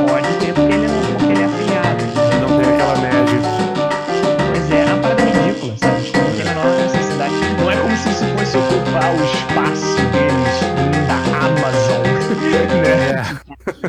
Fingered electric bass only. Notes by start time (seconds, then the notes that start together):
Already playing: G1
0.55 D2
1.03 A#1
1.83 A#2
2.31 D2
3.11 A1
3.58 G1
4.38 D2
4.86 C2
5.18 C2
5.34 C2
5.82 C2
6.14 C2
6.93 G2
7.41 F2
8.22 C2
8.53 A#1
8.69 C2
9.48 G2
9.97 F2
10.76 F2
11.24 C2
12.05 G2
12.53 F2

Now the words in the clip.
pode ter porque ele não porque ele é afiliado, entendeu? não Tipo, tem é- aquela média. Pois é, é uma parada ridícula, sabe? Tipo, não tem a É. menor necessidade. Não é como se isso fosse ocupar o espaço deles da Amazon, né? É,